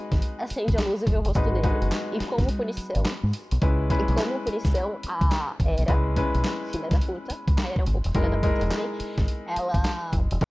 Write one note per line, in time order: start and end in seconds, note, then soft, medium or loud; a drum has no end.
0.00 1.35 G#3 medium
0.00 1.36 D#4 medium
0.00 1.36 F#4 medium
0.00 1.36 B4 loud
0.12 0.20 G#1 medium
0.12 kick medium
0.12 snare medium
0.12 closed hi-hat medium
0.22 closed hi-hat medium
0.50 muted fingered electric bass stroke soft
0.50 closed hi-hat medium
0.68 0.76 G#1 medium
0.68 kick medium
0.68 closed hi-hat medium
0.79 snare loud
0.79 clap medium
0.79 closed hi-hat medium
1.07 1.21 F#1 medium
1.07 kick medium
1.07 closed hi-hat medium
1.25 1.33 F#1 medium
1.25 closed hi-hat medium
1.35 1.71 G#1 loud
1.35 1.57 G#3 medium
1.35 1.57 D#4 medium
1.35 1.57 F#4 medium
1.35 1.57 B4 medium
1.35 kick loud
1.35 closed hi-hat medium
1.63 2.41 G#3 medium
1.63 2.41 D#4 medium
1.63 2.41 F#4 medium
1.63 2.42 B4 medium
1.63 kick loud
1.63 closed hi-hat medium
1.82 1.90 F#1 medium
1.82 closed hi-hat soft
1.92 snare loud
1.92 clap medium
1.92 closed hi-hat medium
2.20 muted fingered electric bass stroke soft
2.20 snare medium
2.20 closed hi-hat medium
2.38 2.46 G#1 medium
2.38 kick medium
2.38 snare medium
2.38 closed hi-hat medium
2.49 closed hi-hat medium
2.77 muted fingered electric bass stroke soft
2.77 closed hi-hat medium
2.95 3.03 G#1 medium
2.95 closed hi-hat medium
3.05 snare loud
3.05 clap medium
3.05 closed hi-hat medium
3.23 3.31 G#2 medium
3.33 closed hi-hat medium
3.51 3.60 B1 medium
3.51 closed hi-hat medium
3.61 3.98 C#2 loud
3.61 3.83 G#3 medium
3.61 3.83 C#4 medium
3.61 3.83 E4 medium
3.61 3.84 B4 medium
3.61 kick loud
3.61 closed hi-hat medium
3.90 4.68 G#3 medium
3.90 4.68 C#4 medium
3.90 4.68 E4 medium
3.90 4.68 B4 loud
3.90 kick loud
3.90 closed hi-hat medium
4.08 4.16 B1 medium
4.08 closed hi-hat soft
4.18 snare loud
4.18 clap medium
4.18 closed hi-hat medium
4.47 muted fingered electric bass stroke soft
4.47 closed hi-hat medium
4.65 4.73 C#2 medium
4.65 kick medium
4.65 snare medium
4.65 closed hi-hat medium
4.75 closed hi-hat medium
5.03 muted fingered electric bass stroke soft
5.03 closed hi-hat medium
5.21 5.29 C#2 medium
5.21 kick medium
5.21 closed hi-hat medium
5.32 snare loud
5.32 clap medium
5.32 closed hi-hat medium
5.60 5.74 G#1 medium
5.60 kick medium
5.60 closed hi-hat medium
5.78 5.86 B1 medium
5.78 closed hi-hat medium
5.88 6.24 C#2 loud
5.88 6.10 G#3 medium
5.88 6.10 C#4 medium
5.88 6.10 E4 medium
5.88 6.10 B4 medium
5.88 kick loud
5.88 closed hi-hat medium
6.16 6.94 G#3 medium
6.16 6.94 C#4 medium
6.16 6.94 E4 medium
6.16 6.95 B4 loud
6.16 kick loud
6.16 closed hi-hat medium
6.35 6.43 B1 medium
6.35 closed hi-hat soft
6.44 snare loud
6.44 clap medium
6.44 closed hi-hat medium
6.73 muted fingered electric bass stroke soft
6.73 closed hi-hat medium
6.91 6.99 C#2 medium
6.91 kick medium
6.91 snare medium
6.91 closed hi-hat medium
7.01 closed hi-hat medium
7.30 muted fingered electric bass stroke soft
7.30 closed hi-hat medium
7.48 7.56 C#2 medium
7.48 kick loud
7.48 closed hi-hat medium
7.58 snare loud
7.58 clap medium
7.58 closed hi-hat medium
7.76 kick medium
7.86 8.01 G#1 medium
7.86 closed hi-hat medium
8.04 8.13 E1 medium
8.04 closed hi-hat medium
8.14 8.50 F#1 loud
8.14 8.36 G#3 medium
8.14 8.36 D#4 medium
8.14 8.36 E4 medium
8.14 8.36 A#4 medium
8.14 kick loud
8.14 closed hi-hat medium
8.43 9.20 G#3 medium
8.43 9.21 D#4 medium
8.43 9.21 E4 medium
8.43 9.21 A#4 medium
8.43 kick loud
8.43 closed hi-hat medium
8.61 8.69 E1 loud
8.61 closed hi-hat medium
8.71 snare loud
8.71 clap medium
8.71 closed hi-hat medium
9.00 muted fingered electric bass stroke soft
9.00 closed hi-hat medium
9.18 9.26 G#1 medium
9.18 kick medium
9.18 snare medium
9.18 closed hi-hat medium
9.28 closed hi-hat medium
9.56 muted fingered electric bass stroke soft
9.56 closed hi-hat medium
9.74 9.82 G#1 medium
9.74 kick medium
9.74 closed hi-hat medium
9.85 snare loud
9.85 clap medium
9.85 closed hi-hat medium
10.13 10.27 F#1 medium
10.13 kick medium
10.13 closed hi-hat medium
10.31 10.39 E1 medium
10.31 closed hi-hat medium
10.41 10.44 G#3 medium
10.41 closed hi-hat medium